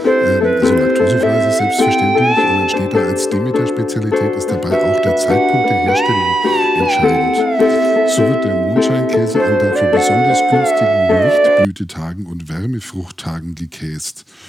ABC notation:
X:1
M:4/4
L:1/8
Q:"Swing" 1/4=103
K:Dmix
V:1 name="Recorder"
c B c2 e f g a- | a z6 z | e2 f2 b2 a g | f e6 z |
c d f2 e2 d2 |]
V:2 name="Ukulele"
[CEGA] [CEA] [CEGA] [CEA] [CEGA]2 [CEGA] [CEA] | [DGAc] [DGc] [DGAc] [DGc] [DFAc]2 [DFAc] [DFc] | [DFGB] [DFB] [DFGB] [DFB] [DFGB]2 [DFGB] [DFB] | [CEGA] [CEA] [CEGA] [CEA] [CEGA]2 [CEGA] [CEA] |
[DFAc] [DFc] [DFAc] [DFc] [DFAc]2 [DFAc] [DFc] |]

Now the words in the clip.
Ähm, also laktosefrei ist es selbstverständlich und dann steht da als Demeter-Spezialität ist dabei auch der Zeitpunkt der Herstellung entscheidend. So wird der Mondscheinkäse an dafür besonders günstigen Lichtblütetagen und Wärmefruchttagen gekäst